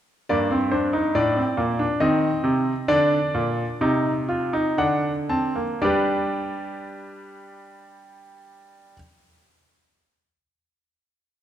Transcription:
grand piano
0.29 G2 A#3 D5
0.51 C4
0.71 D4 C5
0.93 D#4
1.15 A2 D4 D5
1.36 C4
1.57 A#2 A#3
1.79 D4
2.00 D#3 C4 D#5
2.44 C3
2.88 D3 D4 D5
3.34 A#2
3.81 C3 D#4
4.29 F4
4.53 D#4
4.78 D3 D4 F#5
5.29 C4 A5
5.56 A#3
5.82 G3 D4 G4 B4 D5

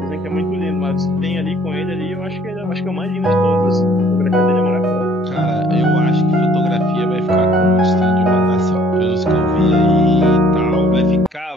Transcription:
harp
Already playing: F#2 C#4 F#4 A#4 B4 F#5 G#5
0.01 G#4
0.31 F#3
0.61 G#4
0.89 C#3
1.17 C#4
1.45 G#4
1.73 F#4
2.01 C#4
2.30 G#4
2.63 F#3
2.96 G#4
3.24 G#2 B4 D#5 G#5
3.63 F#3
3.99 G#4
4.32 F#4 B4 D#5 F#5
4.66 G#4
4.84 D#5
5.01 F#4
5.36 D#3 F5
5.69 F#3
5.84 F#5
6.02 G#4
6.33 F#4 F5
6.65 G#4
6.80 D#5
6.97 F#4
7.28 F#2 A#4 C#5 E5
7.53 F#5
7.62 F#3
7.79 G#5
7.94 G#4
8.01 F#5
8.26 F#4 G#4 A#4 D#5
8.58 G#4
8.75 C#5
8.93 F#4
9.26 D#2 F#4 A#4 D#5
9.57 F#3
9.72 F5
9.88 C#4
10.21 A#3 F#4 A#4 D#5
10.55 F#3
10.72 C#5
10.91 A#3

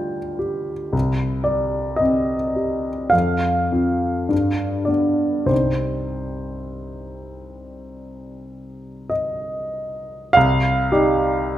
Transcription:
grand piano
Already playing: D3 G3 F4 G4 G5
0.39 G4
0.93 C2
1.44 G3 D5
1.96 D#5
2.01 C4
2.56 G4
3.10 F2 F5
3.72 C4 F4
4.29 G2
4.85 B3 D4 D5
5.46 C2 G3 C4 D#4 C5
9.10 D#5
10.33 C2 F5
10.92 G3 D#4 G4

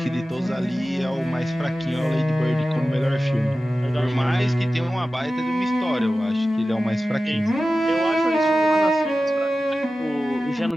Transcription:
cello
Already playing: E3
0.36 F#3
0.45 G#3
0.55 F#3
0.63 G#3
0.69 F#3
0.76 G#3
0.85 F#3
1.16 E3
2.01 D#3
2.78 C#3
3.54 B2
5.20 B3
5.98 A3
6.75 G#3
7.59 E4
8.34 D#4
9.09 C#4
9.83 B3
10.59 A3

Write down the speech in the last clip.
que de todos ali é o mais fraquinho é o Lady Bird como melhor filme. Por mais que, ele... que tenha uma baita de uma história, eu acho que ele é o mais fraquinho. Sim. Eu acho o Destino de uma Nação mais fraco. O, já não